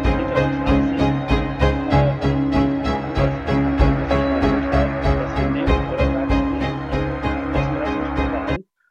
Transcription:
Already playing: synth drone C#2, ambient pad D#4 G#5 C6
0.04 double bass section C#2, marimba C#3, cello section C#3, viola section C4, grand piano C4 C5, violin section G#4 D#5, taiko
0.36 double bass section C#2, cello section C#3, marimba C#4, violin section G#4 D#5, viola section C5
0.67 double bass section C#2, cello section C#3, marimba C#4, violin section G#4 D#5, viola section C5, taiko
0.98 double bass section C#2, marimba C#3, cello section C#3, viola section C4, violin section G#4 D#5
1.29 double bass section C#2, marimba C#3, cello section C#3, viola section C4, violin section G#4 D#5, taiko
1.60 double bass section C#2, cello section C#3, marimba C#4, violin section G#4 D#5, viola section C5
1.91 double bass section C#2, synth drone C#2, marimba C#3, cello section C#3, viola section C#4, ambient pad E4 C#5 G#5, violin section G#4 E5, taiko
2.22 double bass section C#2, cello section C#3, viola section C#4, marimba C#4, violin section G#4 E5
2.53 double bass section C#2, cello section C#3, marimba C#4, viola section C#4, violin section G#4 E5, taiko
2.85 double bass section C#2, marimba C#3, cello section C#3, viola section C#4, violin section G#4 E5
3.15 double bass section C#2, marimba C#3, cello section C#3, viola section C#4, violin section G#4 E5, taiko
3.47 double bass section C#2, cello section C#3, viola section C#4, marimba C#4, violin section G#4 E5
3.78 double bass section C#2, marimba C#3, cello section C#3, viola section C#4, violin section G#4 E5, taiko
4.10 double bass section C#2, cello section C#3, viola section C#4, marimba C#4, violin section G#4 E5, grand piano C#5
4.41 double bass section C#2, cello section C#3, viola section C#4, marimba C#4, violin section G#4 E5, taiko
4.72 double bass section C#2, cello section C#3, marimba C#3, viola section C#4, violin section G#4 E5
5.03 double bass section C#2, cello section C#3, marimba C#3, viola section C#4, violin section G#4 E5, taiko
5.36 double bass section C#2, cello section C#3, viola section C#4, marimba C#4, violin section G#4 E5
5.67 double bass section C#2, synth drone C#2, cello section C#3, marimba C#3, ambient pad D#4 G#5 C6, violin section G#4 D#5, viola section C5, taiko
5.98 double bass section C#2, cello section C#3, marimba C#4, violin section G#4 D#5, viola section C5
6.29 double bass section C#2, cello section C#3, marimba C#4, violin section G#4 D#5, viola section C5, taiko
6.61 double bass section C#2, cello section C#3, marimba C#3, viola section C4, violin section G#4 D#5
6.92 double bass section C#2, cello section C#3, marimba C#3, viola section C4, violin section G#4 D#5, grand piano C5, taiko
7.23 double bass section C#2, cello section C#3, marimba C#4, violin section G#4 D#5, viola section C5
7.54 double bass section C#2, cello section C#3, marimba C#3, grand piano C#4 C#5, violin section G#4 D#5, viola section C5, taiko
7.85 double bass section C#2, cello section C#3, marimba C#4, violin section G#4 D#5, viola section C5
8.16 double bass section C#2, cello section C#3, marimba C#4, violin section G#4 D#5, viola section C5, taiko
8.47 double bass section C#2, marimba C#3, cello section C#3, violin section G#4 D#5, viola section C5

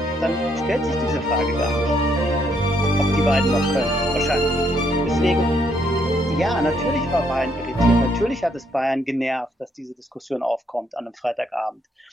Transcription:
Already playing: double bass section D#2, cello section D#2, violin section D#4 A#4 D#5, viola section C5
0.24 violin section G4 D#5 F5
0.57 violin section D#4 A#4 G5, viola section A#4
0.90 violin section G4 D#5 A#5
1.06 violin section A5
1.21 double bass section D2, cello section D2, violin section D4 A#4 A#5, viola section A#4
1.38 violin section C6
1.53 violin section F4 D5 D#6
1.71 violin section D6
1.85 violin section D4 A#4 A#5, viola section D5
2.18 violin section F4 D5, viola section C5
2.49 double bass section G1, cello section G2, violin section A#3 A#4 D6, viola section A#4
2.81 violin section D4 G4, viola section A4
3.13 violin section A#3 A#4, viola section A#4
3.32 violin section F6
3.47 violin section D4 G4 D#6
3.63 violin section G6
3.77 double bass section F1, cello section F2, violin section F4 A4 F6, viola section D5
4.11 violin section D4 F4, viola section A4
4.42 violin section F4 A4
4.75 violin section D4 F4 D6
4.91 violin section A#5
5.06 cello section D#2, double bass section D#2, violin section D#4 A#4 G5, viola section A#4
5.40 violin section A#3 G4 A#5
5.73 double bass section E1, cello section E2, violin section A#3 A#4 C6, viola section G4
6.05 violin section C4 C5, viola section A4
6.38 double bass section F1, cello section F2, violin section F4 A#4 A#5, viola section A#4
6.73 violin section D4 D5, viola section D5
7.06 violin section F4 C5 A5, viola section C5
7.41 violin section D#4 A4
7.76 double bass section A#1, cello section A#2, viola section A#3 D4, violin section F4 A#4 A#5

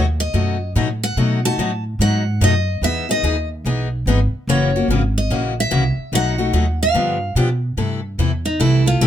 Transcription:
Already playing: upright bass D#2
0.20 steel-string acoustic guitar D#5
0.34 upright bass F#2, steel-string acoustic guitar B2 F#3 A3 D#4 F#4
0.75 upright bass A2, steel-string acoustic guitar B2 F#3 A3 D#4 F#4
1.03 steel-string acoustic guitar F#5
1.17 upright bass B2, steel-string acoustic guitar B2 F#3 A3 D#4 F#4
1.45 steel-string acoustic guitar A3 D#4 F#4 A5
1.58 upright bass A2, steel-string acoustic guitar B2 F#3 A3 D#4 F#4
1.99 upright bass G#2, steel-string acoustic guitar B2 F#3 A3 D#4 F#4 F#5
2.41 upright bass F#2, steel-string acoustic guitar B2 F#3 A3 D#4 F#4 D#5
2.81 upright bass E2, steel-string acoustic guitar E3 B3 D#4 G#4 E5
3.09 steel-string acoustic guitar B3 D#4 G#4 D#5
3.23 upright bass D#2, steel-string acoustic guitar E3 B3 D#4 G#4
3.65 upright bass B1, steel-string acoustic guitar E3 B3 D#4 G#4
4.06 upright bass G#1, steel-string acoustic guitar E3 B3 D#4 G#4
4.33 muted upright bass stroke
4.47 upright bass F#1, steel-string acoustic guitar C#3 E3 A#3 C#4 F#4 C#5
4.76 steel-string acoustic guitar A#3 C#4 F#4
4.88 upright bass G#1, steel-string acoustic guitar C#3 E3 A#3 C#4 F#4
5.18 steel-string acoustic guitar D#5
5.30 upright bass A#1, steel-string acoustic guitar C#3 E3 A#3 C#4 F#4
5.60 steel-string acoustic guitar E5
5.71 upright bass C2, steel-string acoustic guitar C#3 E3 A#3 C#4 F#4
5.97 muted upright bass stroke
6.12 upright bass B1, steel-string acoustic guitar B2 F#3 A3 D#4 F#4 F#5
6.38 steel-string acoustic guitar A3 D#4 F#4
6.53 upright bass D#2, steel-string acoustic guitar B2 F#3 A3 D#4 F#4
6.83 steel-string acoustic guitar F5
6.94 upright bass G2, steel-string acoustic guitar D3 F3 B3 D4 G4
7.35 upright bass B2, steel-string acoustic guitar D3 F3 B3 D4 G4
7.77 upright bass G2, steel-string acoustic guitar C3 E3 A3 E4 A4
8.18 upright bass E2, steel-string acoustic guitar C3 E3 A3 E4 A4
8.45 steel-string acoustic guitar D#4
8.60 upright bass C2, steel-string acoustic guitar C3 E3 A3 E4 A4
8.86 steel-string acoustic guitar A3 E4 F4 A4
9.01 upright bass B1, steel-string acoustic guitar C3 E3 A3 E4 G4 A4

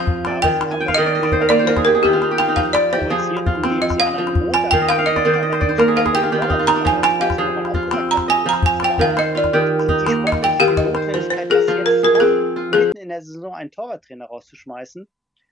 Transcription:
Already playing: kora F3 C4 F4 G#4 D#5, balafon F5
0.07 calabash thump
0.25 kora D5, calabash click
0.42 kora D#3, balafon G5, calabash thump, calabash click
0.61 calabash click
0.71 kora G#5
0.80 kora G5
0.88 kora F5, calabash thump, calabash click
0.95 kora D#3 D#5, balafon D#5
1.06 kora D5
1.15 kora D#5
1.23 kora D5, calabash click
1.32 kora C5, calabash thump
1.41 kora A#4
1.49 kora A#3 D5, balafon D5, calabash click
1.59 kora C5, calabash click
1.67 kora A#4, balafon C5, calabash click
1.77 kora G#4, calabash thump, calabash click
1.85 kora G4, balafon A#4, calabash click
1.95 kora G#4
2.03 kora D#3 G4, balafon G4, calabash thump
2.13 kora F4
2.22 kora D#4, calabash click
2.31 kora G4
2.38 kora F4, balafon G5, calabash click
2.48 kora D#4
2.56 kora F3, balafon F5, calabash thump
2.73 balafon D5, kora D5, calabash click
2.93 kora G4, balafon C5, calabash click
3.01 calabash thump
3.10 kora F3 G#4
3.19 calabash click
3.37 calabash click
3.46 kora F4, calabash thump
3.55 calabash click
3.64 kora C4, calabash click
3.82 balafon D#5, calabash click
3.90 calabash thump, calabash click
4.00 kora D#5, balafon F5, calabash click
4.09 calabash click
4.18 kora F3
4.27 calabash click
4.35 calabash thump
4.54 kora D5, balafon G#5, calabash click
4.71 kora D#3 F5, balafon G5, calabash thump
4.81 kora D#5
4.89 balafon F5, kora G5, calabash click
4.99 kora F5
5.06 balafon D#5, kora D#5, calabash click
5.16 kora D5, calabash thump, calabash click
5.25 kora D#3 C5
5.34 kora D5, calabash click
5.43 kora D#5
5.52 kora C5, calabash click
5.61 kora D5, calabash thump
5.69 kora C5, calabash click
5.78 kora A#3 A#4, calabash click
5.88 kora G#4
5.96 kora A#4, balafon F5, calabash click
6.05 kora G#4, calabash thump, calabash click
6.15 kora G4, balafon G5
6.23 kora F4, calabash click
6.32 kora D#3 G4
6.42 kora F4, calabash click
6.50 kora D#4, calabash thump
6.59 kora F4
6.67 kora D#4, balafon A#5, calabash click
6.76 kora D4
6.85 kora F3, balafon G#5, calabash thump
7.03 kora D5, balafon G#5, calabash click
7.21 kora G4, balafon F5, calabash click
7.30 calabash thump, calabash click
7.38 kora F3 G#4
7.48 calabash click
7.65 calabash click
7.74 kora F4, calabash thump
7.83 calabash click
7.91 kora C4, calabash click
8.09 balafon A#5, calabash click
8.17 calabash thump, calabash click
8.27 kora D#5, balafon G#5, calabash click
8.35 calabash click
8.46 kora F3, balafon A#5
8.53 calabash click
8.62 balafon G#5, calabash thump
8.80 kora D5, calabash click
8.84 balafon G5
8.98 kora D#3, balafon F5, calabash thump
9.08 calabash click
9.17 kora C5, balafon D#5, calabash click
9.25 calabash click
9.35 kora F4, balafon D5, calabash click
9.44 calabash thump, calabash click
9.53 kora D#3 G4
9.62 calabash click
9.80 calabash click
9.88 kora D#4, calabash thump
10.06 kora A#3, calabash click
10.27 balafon D#5
10.32 calabash thump, calabash click
10.42 kora D5, balafon G5
10.51 calabash click
10.60 kora D#3, balafon G4 F5
10.68 calabash click
10.77 balafon D#5, calabash thump, calabash click
10.95 kora C5, calabash click
11.14 kora F3, balafon C5
11.30 balafon C5
11.50 balafon G#4, kora A#4
11.68 kora F3 F4
11.86 balafon A#4
12.03 kora G#4, balafon A#4
12.15 balafon A#4
12.20 kora C4, balafon G#4
12.56 kora F4
12.73 kora F3, balafon G#4

